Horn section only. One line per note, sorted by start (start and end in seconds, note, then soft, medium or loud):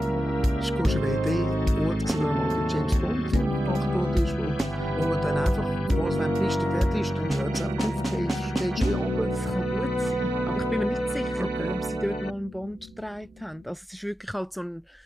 0.00 0.81 A#3 medium
0.00 0.82 C#4 medium
0.00 0.82 E4 medium
0.00 0.81 A#4 medium
0.86 1.68 C4 loud
0.86 2.06 D#4 medium
0.86 2.06 F#4 medium
0.86 1.68 C5 loud
2.10 2.99 A3 medium
2.10 3.30 C4 medium
2.10 3.30 F#4 medium
2.10 2.99 A4 medium
3.35 4.14 G3 medium
3.35 4.56 B3 medium
3.35 4.57 E4 medium
3.35 4.14 G4 medium
4.60 5.87 B3 medium
4.60 5.87 E4 medium
4.60 5.87 G4 medium
4.60 5.87 B4 loud
5.92 7.79 A#3 medium
5.92 7.76 C#4 medium
5.92 7.76 E4 medium
5.92 7.79 A#4 loud
8.82 12.32 B3 medium
8.82 12.32 B4 medium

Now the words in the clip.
ja. Ist Courchevel der Ort gewesen, wo einmal der James Bond Film gemacht wurde, wo, wo man dann einfach, quasi, wenn die Piste fertig ist, dann hört es einfach auf, geht, geht wieder runter. Das kann gut sein, aber ich bin mir nicht sicher, okay. ob sie dort mal einen Bond gedreht haben. Also es ist wirklich halt so ein